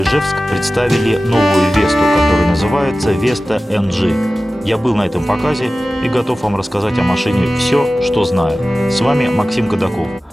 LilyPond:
<<
  \new Staff \with { instrumentName = "Pedal steel guitar" } { \time 4/4 \key a \dorian \tempo 4 = 70 g'2 a'4. r8 | r1 | r1 | }
  \new Staff \with { instrumentName = "Felt piano" } { \time 4/4 \key a \dorian r2 e'16 g'4~ g'16 r8 | r1 | r1 | }
  \new Staff \with { instrumentName = "Cello" } { \time 4/4 \key a \dorian r4. d'8 d'4 g8. r16 | r8 a4 r8 b8 c'4 r8 | b8 b4 r8 g8 b8 a8 g8 | }
  \new Staff \with { instrumentName = "Steel-string acoustic guitar" } { \clef bass \time 4/4 \key a \dorian << { g8 b8 g'8 b16 d'16 r8 d'8 g'8 g'8 | c'16 g8 c'8 g16 c'16 g8 g8 c'8 g8. | b16 g8 b8 g16 b16 g16 b16 g8 b8 g8. | } \\ { g,2 d2 | a,8 e8 e,8 e8 a,8 e8 e,8 g,16 fis,16 | e,8 e8 b,8 e8 e,8 e8 b,8 a,16 b,16 | } >> }
  \new Staff \with { instrumentName = "Upright bass" } { \clef bass \time 4/4 \key a \dorian g,,2 d,8 d,4. | a,,16 r16 a,,8 r4 a,,8 r4. | e,,16 r16 e,,8 r4 e,,8 r4. | }
  \new DrumStaff \with { instrumentName = "Drums" } \drummode { \time 4/4 <bd cymr>8 cymr8 <cymr sn>8 cymr8 <bd cymr>8 cymr8 bd8 toml16 sn16 | r4 r4 r4 r4 | r4 r4 r4 r4 | }
>>